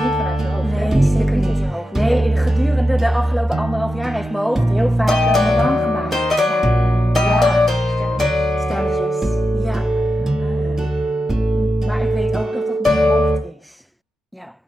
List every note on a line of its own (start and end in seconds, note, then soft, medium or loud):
0.00 0.94 D2 medium
0.00 0.88 D3 medium
0.00 1.41 D3 medium
0.00 0.19 A#3 medium
0.00 0.19 D4 soft
0.00 0.19 G4 soft
0.00 1.40 A4 medium
0.39 1.23 A#3 medium
0.39 1.22 D4 medium
0.39 1.23 G4 soft
0.91 1.65 G1 medium
0.91 1.92 G3 medium
1.43 2.27 D4 medium
1.43 2.27 G4 soft
1.43 2.27 A#4 medium
1.95 3.51 D2 loud
1.95 2.96 D3 medium
2.47 2.98 D4 medium
2.47 2.98 G4 soft
2.47 2.98 A#4 soft
2.99 3.41 D4 medium
2.99 3.41 G4 soft
2.99 3.41 A#4 medium
3.51 4.24 D#2 medium
3.51 4.52 D#3 medium
4.04 4.87 D#4 soft
4.04 4.87 G4 soft
4.04 4.87 A#4 soft
4.55 5.59 A#1 medium
4.55 5.56 A#3 medium
5.07 5.32 G3 medium
5.07 5.90 D#4 soft
5.07 5.91 A#4 medium
5.07 5.35 D#5 medium
5.07 5.91 G5 soft
5.34 6.08 F#3 medium
5.34 6.12 D5 loud
5.59 6.32 D#2 loud
5.59 6.60 D#3 medium
6.11 6.29 D#3 medium
6.11 6.94 D#4 soft
6.11 6.95 A#4 medium
6.11 6.29 C5 medium
6.11 6.94 G5 soft
6.30 6.37 G3 medium
6.30 6.38 D#5 medium
6.37 7.11 F#3 medium
6.37 7.12 D5 medium
6.63 8.18 A#1 loud
6.63 7.64 A#3 medium
7.15 7.39 G3 medium
7.15 7.66 D#4 soft
7.15 7.66 G4 soft
7.15 7.67 A#4 medium
7.15 7.40 D#5 loud
7.42 7.66 F#3 medium
7.42 7.66 D5 medium
7.67 8.16 D#3 medium
7.67 8.09 D#4 medium
7.67 8.09 G4 soft
7.67 8.09 A#4 medium
7.67 8.16 C5 medium
8.18 8.91 D2 medium
8.18 9.19 D3 medium
8.18 11.78 F#3 medium
8.18 11.78 D5 medium
8.70 9.53 D4 soft
8.70 9.53 F#4 soft
8.70 9.54 A4 soft
9.22 10.26 A1 medium
9.22 10.23 A3 medium
9.74 10.57 D4 medium
9.74 10.57 F#4 soft
9.74 10.57 A4 medium
10.26 10.98 D2 medium
10.26 11.27 D3 medium
10.77 11.60 D4 medium
10.77 11.61 F#4 soft
10.77 11.61 A4 medium
11.29 12.38 A1 medium
11.29 12.30 A3 medium
11.81 12.32 D4 soft
11.81 12.33 F#4 soft
11.81 12.33 A4 medium
12.33 12.75 D4 soft
12.33 12.75 F#4 soft
12.33 12.75 A4 medium
12.84 13.33 D2 medium
12.84 13.33 D3 medium
12.84 13.34 F#3 medium
12.84 13.33 A3 medium
12.84 13.33 D4 soft
12.84 13.34 F#4 medium
12.84 13.34 A4 medium
12.84 13.33 D5 medium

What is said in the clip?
niet vanuit je hoofd, hè? Nee, zit zeker niet niet. in je hoofd. Nee, in de gedurende de afgelopen anderhalf jaar heeft mijn hoofd heel vaak eh, me bang gemaakt. Ja. Ja, Ja. Stemmetjes. stemmetjes. Ja. Ehm, maar ik weet ook dat dat mijn hoofd is. Ja.